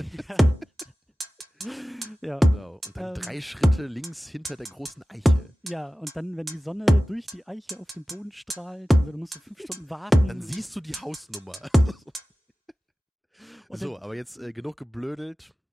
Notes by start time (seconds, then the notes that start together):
0.39 kick, closed hi-hat
0.79 closed hi-hat
1.20 closed hi-hat
1.40 closed hi-hat
1.61 closed hi-hat
2.02 closed hi-hat
2.42 kick, closed hi-hat
2.83 closed hi-hat
3.23 closed hi-hat
3.63 kick, closed hi-hat
4.04 closed hi-hat
4.45 closed hi-hat
4.65 closed hi-hat
4.85 closed hi-hat
5.26 kick, closed hi-hat
5.66 closed hi-hat
6.07 closed hi-hat
6.47 closed hi-hat
6.88 kick, closed hi-hat
7.28 closed hi-hat
7.69 closed hi-hat
7.89 closed hi-hat
8.09 closed hi-hat
8.50 closed hi-hat
8.91 kick, closed hi-hat
9.32 closed hi-hat
9.72 closed hi-hat
10.12 kick, closed hi-hat
10.53 closed hi-hat
10.94 closed hi-hat
11.14 closed hi-hat
11.34 closed hi-hat
11.54 closed hi-hat
11.74 kick, closed hi-hat
12.15 closed hi-hat